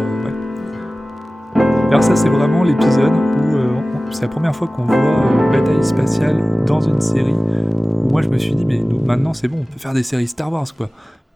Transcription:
0.00 1.55 A3 medium
0.00 1.56 C4 medium
0.00 1.57 E4 medium
0.00 1.58 G4 medium
0.00 1.98 B4 loud
1.55 1.90 E1 medium
1.55 1.88 A3 medium
1.55 1.89 C4 medium
1.55 1.89 E4 medium
1.55 1.90 G4 medium
1.60 1.91 C5 medium
1.93 2.31 A1 medium
1.93 2.61 A3 medium
1.93 2.62 C4 medium
1.93 2.62 E4 medium
1.93 2.63 G4 medium
1.98 2.63 B4 loud
2.79 4.03 A3 medium
2.79 2.88 B3 medium
2.79 4.04 E4 medium
2.79 4.04 G4 medium
2.83 4.06 C4 medium
2.83 4.05 B4 medium
4.88 5.21 A3 medium
4.88 5.22 C4 medium
4.88 5.23 E4 medium
4.88 5.23 G4 medium
4.92 5.24 C5 medium
5.14 5.27 E1 medium
5.22 9.44 G3 medium
5.26 9.48 B3 medium
5.30 9.39 A1 loud
5.30 9.53 C4 medium
5.35 9.57 E4 medium
5.39 9.61 A4 medium

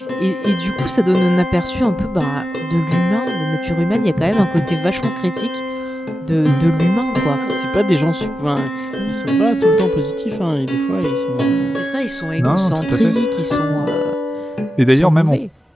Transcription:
0.00 0.37 A3 medium
0.00 0.44 C5 medium
0.09 0.78 C4 medium
0.44 0.81 C5 medium
0.78 1.43 D3 medium
0.78 2.20 C4 medium
1.14 2.54 C5 medium
1.84 2.48 A3 medium
2.20 2.91 C4 medium
2.54 3.26 C5 medium
2.91 3.55 D3 medium
2.91 4.31 C4 medium
3.27 4.66 C5 medium
3.95 4.59 A3 medium
4.32 5.02 C4 medium
4.68 4.99 C5 medium
5.03 5.66 D3 medium
5.03 6.44 C4 medium
5.36 6.78 C5 medium
6.07 6.72 A3 medium
6.45 7.14 C4 medium
6.80 7.48 C5 medium
7.15 7.78 D3 medium
7.15 8.55 C4 medium
7.50 8.91 C5 medium
8.21 8.84 A3 medium
8.57 9.27 C4 medium
8.93 9.23 C5 medium
9.27 9.90 A2 medium
9.27 10.66 C#4 medium
9.62 9.79 A4 medium
9.79 11.03 B4 soft
10.31 10.96 A3 medium
10.67 11.38 C#4 medium
11.04 11.74 B4 medium
11.39 12.02 A2 medium
11.39 12.80 C#4 medium
11.75 13.15 C#5 medium
12.45 13.08 A3 medium
12.82 13.47 C#4 medium
13.16 13.47 B4 medium
13.50 14.14 E3 medium
13.50 14.91 D4 medium
13.87 14.91 B4 medium
14.58 14.91 G#3 medium

